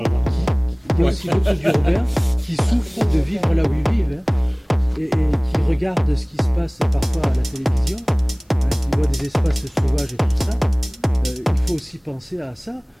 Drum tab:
HH |----------------|----------------|----------------|----------------|
BD |o-o-o---o---o---|o-o-o---o---o---|o-o-o---o---o---|o-o-o---o---o---|

HH |xxoxxxoxxxoxxxox|xxoxxxoxxxoxxxox|xxoxxxoxxxoxxxox|
BD |o-o-o---o---o---|o-o-o---o---o---|o-o-o---o---o---|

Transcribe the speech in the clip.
Il y a aussi beaucoup d'urbains qui souffrent de vivre là où ils vivent. Hein, et, qui regardent ce qui se passe parfois à la télévision, hein, qui voient des espaces sauvages et tout ça. Euh, il faut aussi penser à ça,